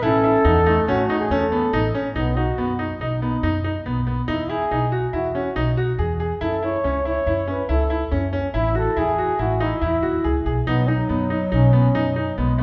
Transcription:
0.02 0.34 A1 medium
0.02 0.47 C#4 medium
0.02 0.15 E4 medium
0.02 0.88 A4 loud
0.24 0.36 E4 medium
0.45 0.77 E2 medium
0.45 0.68 B3 medium
0.45 0.57 D#4 medium
0.66 1.94 A3 medium
0.66 0.79 D#4 medium
0.87 1.04 A1 medium
0.87 1.01 C#4 medium
0.87 1.18 F#4 medium
1.10 1.22 D#4 medium
1.20 1.32 G#4 medium
1.30 1.62 E2 medium
1.30 1.43 C#4 medium
1.30 1.94 A4 medium
1.52 1.64 B3 medium
1.73 1.89 A1 medium
1.73 1.86 D#4 medium
1.95 2.07 C#4 medium
2.15 2.48 B1 medium
2.15 2.38 B3 medium
2.15 2.28 D#4 medium
2.36 2.49 D#4 medium
2.36 2.79 F#4 medium
2.58 2.90 F#2 medium
2.58 2.71 B3 medium
2.79 2.92 D#4 medium
3.00 3.32 B1 medium
3.00 3.21 D#4 medium
3.00 3.13 D#4 medium
3.22 3.35 B3 medium
3.22 3.62 D#4 medium
3.43 3.75 F#2 medium
3.43 3.56 D#4 medium
3.64 3.77 D#4 medium
3.86 4.18 B1 medium
3.86 3.98 B3 medium
4.07 4.19 B3 medium
4.28 4.61 E2 medium
4.28 4.41 D#4 medium
4.28 4.51 E4 medium
4.49 4.62 E4 medium
4.49 4.92 G#4 medium
4.71 5.03 B1 medium
4.71 4.84 D#4 medium
4.92 5.05 F#4 medium
5.13 5.46 E2 medium
5.13 5.26 E4 medium
5.13 5.34 F#4 medium
5.35 5.47 C#4 medium
5.35 5.75 F#4 medium
5.56 5.89 B1 medium
5.56 5.69 D#4 medium
5.77 5.90 F#4 medium
5.99 6.31 E2 medium
5.99 6.11 G#4 medium
6.20 6.33 G#4 medium
6.41 6.74 F#2 medium
6.41 6.54 E4 medium
6.41 6.66 A4 medium
6.62 6.75 E4 medium
6.62 7.06 C#5 medium
6.84 7.17 C#2 medium
6.84 6.97 C#4 medium
7.05 7.18 E4 medium
7.05 7.46 C#5 medium
7.27 7.59 F#2 medium
7.27 7.39 E4 medium
7.47 7.60 C#4 medium
7.47 7.69 B4 medium
7.69 8.02 C#2 medium
7.69 7.82 E4 medium
7.69 8.10 A4 medium
7.90 8.03 E4 medium
8.12 8.44 F#2 medium
8.12 8.24 C#4 medium
8.33 8.45 C#4 medium
8.54 8.87 A1 medium
8.54 8.67 E4 medium
8.54 8.76 E4 medium
8.75 8.88 F#4 medium
8.75 9.00 A4 medium
8.97 9.29 E2 medium
8.97 9.09 E4 medium
8.97 9.40 G#4 medium
9.18 9.31 F#4 medium
9.39 9.72 A1 medium
9.39 9.52 E4 medium
9.39 9.63 F#4 medium
9.60 9.73 D#4 medium
9.60 10.47 E4 medium
9.81 9.98 E2 medium
9.81 9.94 E4 medium
10.03 10.23 D#2 medium
10.03 10.15 F#4 medium
10.24 10.44 C#2 medium
10.24 10.37 G#4 medium
10.45 10.65 B1 medium
10.45 10.59 G#4 medium
10.67 11.00 B1 medium
10.67 12.39 F#3 medium
10.67 10.89 B3 medium
10.67 10.80 D#4 medium
10.88 11.31 D#4 medium
10.88 11.01 D#4 medium
11.09 11.42 F#2 medium
11.09 11.22 B3 medium
11.30 11.43 D#4 medium
11.52 11.85 B1 medium
11.52 11.72 C#4 medium
11.52 11.65 D#4 medium
11.73 11.86 B3 medium
11.73 12.13 C#4 medium
11.95 12.28 F#2 medium
11.95 12.08 D#4 medium
12.16 12.29 D#4 medium
12.38 12.62 B1 medium
12.38 12.60 G#3 medium
12.38 12.50 B3 medium
12.58 12.62 A3 medium
12.58 12.62 B3 medium

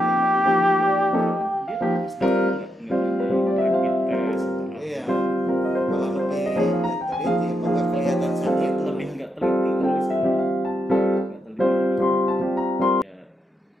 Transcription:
0.00 0.41 F3 medium
0.00 0.41 A#3 medium
0.00 0.42 D#4 medium
0.00 0.42 G4 medium
0.00 1.67 G4 medium
0.45 1.09 F3 medium
0.45 1.09 A#3 medium
0.45 1.09 D#4 medium
0.45 1.10 G4 medium
0.86 1.11 D5 medium
1.13 1.26 F3 medium
1.13 1.27 A#3 medium
1.13 1.26 D#4 medium
1.13 1.27 A4 medium
1.13 1.39 D#5 medium
1.28 1.34 D#4 soft
1.28 1.35 G4 soft
1.40 1.66 G5 medium
1.68 2.18 F5 medium
1.80 1.93 F3 medium
1.80 1.93 A#3 medium
1.80 1.92 D#4 medium
1.80 1.94 G4 medium
1.94 2.01 D#4 soft
1.94 2.02 G4 soft
2.21 2.47 G3 loud
2.21 2.47 C4 medium
2.21 2.47 F4 medium
2.21 2.48 A#4 loud
2.48 2.56 F4 soft
2.48 2.56 A#4 soft
2.90 3.28 G3 medium
2.90 3.28 C4 medium
2.90 3.28 F4 medium
2.90 3.28 C5 medium
3.20 3.31 B4 medium
3.30 3.69 G3 medium
3.30 3.69 C4 medium
3.30 3.69 F4 medium
3.30 3.70 G4 medium
3.30 3.46 C5 medium
3.47 3.58 D5 medium
3.58 3.72 E5 medium
3.71 4.10 G3 medium
3.71 4.10 C4 medium
3.71 4.11 F4 medium
3.71 4.11 C5 medium
3.71 3.85 F5 medium
3.86 4.12 E5 medium
4.11 4.62 G3 medium
4.11 4.63 C4 medium
4.11 4.63 F4 medium
4.11 4.39 A#4 medium
4.11 4.26 C5 medium
4.27 4.39 A4 medium
4.41 4.56 A#4 medium
4.66 4.73 F4 soft
4.66 4.74 A#4 soft
5.07 5.45 G3 medium
5.07 5.45 C4 medium
5.07 5.45 F4 medium
5.07 5.46 C5 medium
5.47 5.86 G3 medium
5.47 5.86 C4 medium
5.47 5.87 F4 medium
5.47 5.87 A#4 medium
5.64 5.76 D#5 medium
5.75 5.89 C5 medium
5.88 6.52 G3 medium
5.88 6.52 C4 medium
5.88 6.52 F4 medium
5.88 6.03 A4 medium
5.88 6.03 A#4 medium
6.04 6.17 A#4 medium
6.19 6.30 C5 medium
6.31 6.44 D5 medium
6.46 6.57 D#5 medium
6.56 6.81 F3 medium
6.56 6.82 A#3 medium
6.56 6.82 D#4 medium
6.56 6.82 G#4 medium
6.56 6.71 C#5 medium
6.73 6.84 F5 medium
6.83 6.90 D#4 soft
6.83 6.91 F4 soft
6.83 6.98 A#5 loud
7.01 7.12 G5 medium
7.12 7.25 G#5 medium
7.24 7.62 F3 medium
7.24 7.62 A#3 medium
7.24 7.62 D#4 medium
7.24 7.63 G#4 medium
7.24 7.34 F5 medium
7.63 8.03 F3 medium
7.63 8.03 A#3 medium
7.63 8.03 D#4 medium
7.63 8.04 G#4 medium
7.63 7.92 F5 medium
7.93 8.19 C#5 medium
8.05 8.46 F3 medium
8.05 8.46 A#3 medium
8.05 8.46 D#4 medium
8.05 8.46 G4 medium
8.22 8.47 D#5 medium
8.45 8.96 G3 medium
8.45 8.97 C4 medium
8.45 8.97 F4 medium
8.45 8.97 A4 medium
8.45 8.73 F5 medium
8.99 9.07 F4 soft
8.99 9.08 B4 soft
9.41 9.79 G3 medium
9.41 9.79 C4 medium
9.41 9.79 F4 medium
9.41 9.80 A4 medium
9.81 10.20 G3 medium
9.81 10.21 C4 medium
9.81 10.21 F4 medium
9.81 10.21 A4 medium
9.81 10.09 G5 medium
10.10 10.36 E5 medium
10.22 10.86 G3 medium
10.22 10.86 C4 medium
10.22 10.87 F4 medium
10.22 10.87 G4 medium
10.39 10.64 F5 medium
10.65 10.90 A5 medium
10.90 11.16 G3 medium
10.90 11.16 C4 medium
10.90 11.15 F4 medium
10.90 11.16 A4 medium
11.17 11.24 F4 soft
11.17 11.25 A4 soft
11.59 11.96 G3 medium
11.59 11.97 C4 medium
11.59 11.97 F4 medium
11.59 11.97 C5 medium
11.98 12.37 G3 medium
11.98 12.38 C4 medium
11.98 12.38 F4 medium
11.98 12.38 G4 medium
11.98 12.27 C6 medium
12.28 12.54 A5 medium
12.40 12.78 G3 medium
12.40 12.78 C4 medium
12.40 12.79 F4 medium
12.40 12.81 G4 medium
12.57 12.82 A#5 medium
12.79 13.02 G3 medium
12.79 13.02 C4 medium
12.79 13.02 F4 medium
12.79 13.02 A#4 medium
12.79 12.98 C6 medium

